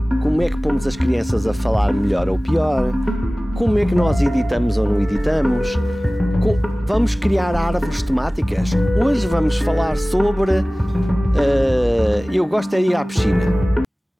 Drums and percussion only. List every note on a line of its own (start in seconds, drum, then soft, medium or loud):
0.11 shaker soft
0.26 shaker soft
0.40 shaker medium
0.56 shaker soft
0.70 cross-stick medium
0.70 shaker soft
0.99 shaker medium
1.15 shaker soft
1.29 kick loud
1.29 shaker soft
1.59 shaker medium
1.74 kick loud
1.74 shaker soft
1.88 cross-stick medium
1.88 shaker soft
2.04 shaker soft
2.18 shaker medium
2.34 shaker soft
2.48 shaker soft
2.64 cross-stick soft
2.64 shaker soft
2.78 shaker medium
2.94 shaker soft
3.08 cross-stick medium
3.08 shaker soft
3.23 kick medium
3.23 shaker soft
3.37 shaker medium
3.53 shaker soft
3.67 kick loud
3.67 open hi-hat soft
3.67 shaker soft
3.82 low conga medium
3.96 low conga medium
3.96 shaker medium
4.12 kick loud
4.12 open hi-hat soft
4.12 shaker soft
4.26 cross-stick medium
4.26 open hi-hat soft
4.26 shaker soft
4.42 shaker soft
4.56 shaker medium
4.71 open hi-hat soft
4.71 shaker soft
4.85 open hi-hat soft
4.85 shaker soft
5.01 shaker soft
5.15 shaker medium
5.31 open hi-hat soft
5.31 shaker soft
5.45 cross-stick medium
5.45 open hi-hat soft
5.45 shaker soft
5.75 shaker medium
5.90 open hi-hat medium
5.90 shaker soft
6.04 kick loud
6.04 open hi-hat soft
6.04 shaker soft
6.20 low conga medium
6.34 low conga medium
6.34 shaker medium
6.50 kick loud
6.50 open hi-hat medium
6.50 shaker soft
6.64 cross-stick medium
6.64 open hi-hat soft
6.64 shaker soft
6.80 shaker soft
6.94 shaker medium
7.10 open hi-hat medium
7.10 shaker soft
7.23 open hi-hat soft
7.23 shaker soft
7.39 shaker soft
7.53 shaker medium
7.69 open hi-hat medium
7.69 shaker soft
7.83 cross-stick medium
7.83 open hi-hat soft
7.83 shaker soft
7.98 kick medium
8.13 shaker medium
8.28 open hi-hat medium
8.28 shaker soft
8.42 kick loud
8.42 open hi-hat soft
8.42 shaker soft
8.58 low conga medium
8.72 low conga medium
8.72 shaker medium
8.87 kick loud
8.87 open hi-hat medium
8.87 shaker soft
9.01 cross-stick medium
9.01 open hi-hat soft
9.01 shaker soft
9.17 shaker soft
9.31 shaker medium
9.46 open hi-hat medium
9.46 shaker soft
9.61 open hi-hat soft
9.61 shaker soft
9.76 shaker soft
9.90 shaker medium
10.06 open hi-hat medium
10.06 shaker soft
10.20 cross-stick medium
10.20 open hi-hat soft
10.20 shaker soft
10.50 shaker medium
10.65 open hi-hat medium
10.65 shaker soft
10.80 kick loud
10.80 open hi-hat soft
10.80 shaker soft
10.95 low conga medium
10.95 shaker soft
11.09 low conga medium
11.09 shaker medium
11.25 kick loud
11.25 open hi-hat medium
11.25 shaker soft
11.39 cross-stick loud
11.39 open hi-hat soft
11.39 shaker soft
11.54 shaker soft
11.68 kick medium
11.68 shaker medium
11.84 open hi-hat medium
11.84 shaker soft
11.98 open hi-hat soft
11.98 shaker soft
12.14 cross-stick soft
12.14 shaker soft
12.28 shaker medium
12.43 open hi-hat medium
12.43 shaker soft
13.17 kick loud
13.17 open hi-hat soft
13.17 crash medium
13.17 shaker soft
13.33 low conga medium
13.47 low conga medium
13.47 shaker medium
13.62 kick loud
13.62 open hi-hat medium
13.62 shaker soft
13.77 cross-stick loud
13.77 open hi-hat soft
13.77 shaker soft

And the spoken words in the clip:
Como é que pomos as crianças a falar melhor ou pior? Como é que nós editamos ou não editamos? vamos criar árvores temáticas. Hoje vamos falar sobre. Uh, eu gosto de ir à piscina.